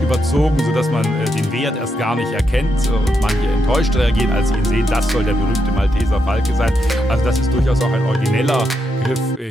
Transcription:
0.00 0.33 D#2 loud
0.00 2.36 D#3 medium
0.00 2.36 A#3 medium
0.00 2.36 C#4 medium
0.00 2.36 F4 medium
0.00 0.11 C5 medium
0.00 2.35 G5 medium
0.14 closed hi-hat medium
0.36 1.45 D#3 loud
0.36 kick medium
0.59 1.01 A#4 loud
0.59 closed hi-hat medium
1.04 1.26 G#4 medium
1.04 closed hi-hat medium
1.26 1.48 G4 medium
1.26 closed hi-hat medium
1.32 closed hi-hat medium
1.38 closed hi-hat medium
1.43 closed hi-hat soft
2.17 2.38 A#4 medium
2.39 3.04 F1 loud
2.39 5.97 F3 medium
2.39 5.97 G#3 medium
2.39 9.37 C4 medium
2.39 5.97 D#4 medium
2.39 9.37 G5 medium
2.39 kick loud
2.39 closed hi-hat medium
2.84 closed hi-hat medium
3.07 3.94 F1 loud
3.07 3.29 G4 medium
3.07 kick loud
3.07 closed hi-hat medium
3.14 closed hi-hat medium
3.22 closed hi-hat medium
3.30 3.72 G#4 medium
3.30 clap loud
3.30 closed hi-hat medium
3.75 closed hi-hat medium
3.97 5.74 F1 loud
3.97 kick medium
4.19 4.62 G4 loud
4.19 closed hi-hat medium
4.54 cross-stick medium
4.65 4.86 F4 medium
4.65 closed hi-hat medium
4.87 5.51 D#4 medium
4.87 closed hi-hat medium
4.95 closed hi-hat medium
5.03 closed hi-hat medium
5.10 clap loud
5.10 closed hi-hat medium
5.55 closed hi-hat medium
5.78 5.99 F1 loud
5.78 kick loud
6.00 6.47 C2 loud
6.00 9.37 C3 medium
6.00 9.37 E4 medium
6.00 9.37 A#4 medium
6.00 kick loud
6.00 closed hi-hat medium
6.45 6.67 A#1 loud
6.45 closed hi-hat medium
6.67 7.55 C2 loud
6.67 6.89 A#4 medium
6.67 kick loud
6.67 closed hi-hat medium
6.76 closed hi-hat medium
6.83 closed hi-hat medium
6.90 7.33 C5 medium
6.90 clap loud
6.90 closed hi-hat medium
7.36 closed hi-hat medium
7.58 9.35 C3 loud
7.58 kick loud
7.81 8.23 A#4 loud
7.81 closed hi-hat medium
8.15 cross-stick medium
8.26 8.47 G#4 medium
8.26 closed hi-hat medium
8.48 8.70 G4 medium
8.48 closed hi-hat medium
8.54 closed hi-hat medium
8.60 closed hi-hat medium
8.65 closed hi-hat soft
8.71 clap loud
8.71 closed hi-hat medium
9.05 cross-stick loud
9.16 closed hi-hat medium

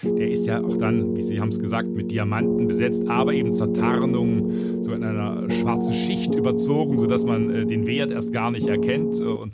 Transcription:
0.03 0.41 F#3 medium
0.03 0.41 A#3 medium
0.03 0.42 F4 medium
0.03 0.42 G#4 medium
0.67 1.59 F#3 medium
0.67 1.60 A#3 medium
0.67 1.60 F4 medium
0.67 1.60 A#4 medium
2.39 2.90 F#3 medium
2.39 2.90 A#3 medium
2.39 2.90 F4 medium
2.39 2.91 G#4 medium
3.15 3.53 F#3 medium
3.15 3.53 A#3 medium
3.15 3.54 F4 medium
3.15 3.54 G#4 medium
3.77 4.70 F#3 medium
3.77 4.71 A#3 medium
3.77 4.71 F4 medium
3.77 3.82 A4 medium
3.86 4.75 A#4 medium
5.48 6.00 F#3 medium
5.48 6.01 A#3 medium
5.48 6.01 F4 medium
5.48 6.01 A#4 medium
5.48 5.73 G#5 medium
5.74 5.88 F#5 medium
5.87 6.24 F5 medium
6.27 6.65 F3 medium
6.27 6.65 A#3 medium
6.27 6.66 C#4 medium
6.27 6.66 G#4 medium
6.89 7.82 F3 medium
6.89 7.83 A#3 medium
6.89 7.83 C#4 medium
6.89 6.93 G4 medium
6.98 7.87 G#4 medium
8.61 9.12 F3 medium
8.61 9.13 A#3 medium
8.61 9.13 C#4 medium
8.61 9.14 G#4 medium

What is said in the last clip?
Der ist ja auch dann, wie Sie haben es gesagt, mit Diamanten besetzt, aber eben zur Tarnung so in einer schwarzen Schicht überzogen, sodass man äh, den Wert erst gar nicht erkennt äh, und